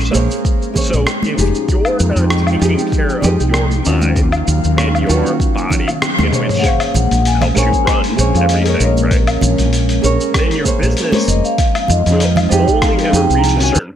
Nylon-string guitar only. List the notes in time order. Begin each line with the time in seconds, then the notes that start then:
Already playing: C5 C#5
0.11 A#3 G#4 C5 C#5
0.73 A#3 G#4 C5 C#5
1.34 F3 D#4
1.39 G4 G#4
2.59 F3 D#4 G4 G#4
3.21 F3 D#4 G4 G#4
3.82 D#3 C#4
3.87 F4 F#4
5.07 D#3 C#4 F4 F#4
5.69 D#3 C#4 F4 F#4
6.30 A#3 G#4 C5 C#5
6.59 A#3 G#4
6.65 C5 C#5
7.54 A#3 G#4 C5 C#5
8.16 A#3 G#4 C5 C#5
8.62 A#3 G#4 A#4
8.69 C#5
10.02 A#3 G#4 A#4 C#5
10.64 A#3 G#4 C5 C#5
11.11 A#3 G#4 C5 C#5
12.49 F3 D#4 G4 G#4
13.11 F3 D#4 G4 G#4
13.56 D#3 C#4
13.61 F#4 G#5